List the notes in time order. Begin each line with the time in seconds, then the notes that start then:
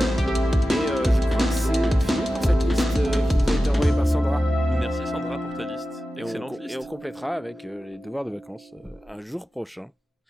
Already playing: A1 G3 C4 E4 G4 A4 C5 E5
0.01 snare, closed hi-hat
0.18 G4, kick, open hi-hat
0.24 C4 G4 A4
0.30 E5
0.35 closed hi-hat
0.53 kick, closed hi-hat
0.62 closed hi-hat
0.70 E4, snare, closed hi-hat
0.87 closed hi-hat
0.97 closed hi-hat
1.02 A1 C4 G4 A4, kick, closed hi-hat
1.07 E5
1.22 closed hi-hat
1.31 snare
1.39 snare, closed hi-hat
1.57 closed hi-hat
1.63 C4 G4 A4
1.69 E5
1.74 closed hi-hat
1.83 snare
1.91 kick, closed hi-hat
2.01 closed hi-hat
2.09 snare, closed hi-hat
2.18 snare
2.26 closed hi-hat
2.35 closed hi-hat
2.41 A1 C4 G4 A4, kick, closed hi-hat
2.46 E5
2.61 closed hi-hat
2.70 snare
2.78 snare, closed hi-hat
2.95 kick, open hi-hat
3.02 C4 G4 A4, closed hi-hat
3.07 E5
3.13 snare, closed hi-hat
3.30 E1, kick, closed hi-hat
3.40 closed hi-hat
3.48 snare, closed hi-hat
3.57 snare
3.65 A1, closed hi-hat
3.74 snare, closed hi-hat
3.78 D2 F3 C4 D4 F4 E5, kick, floor tom, open hi-hat
3.84 C5 E5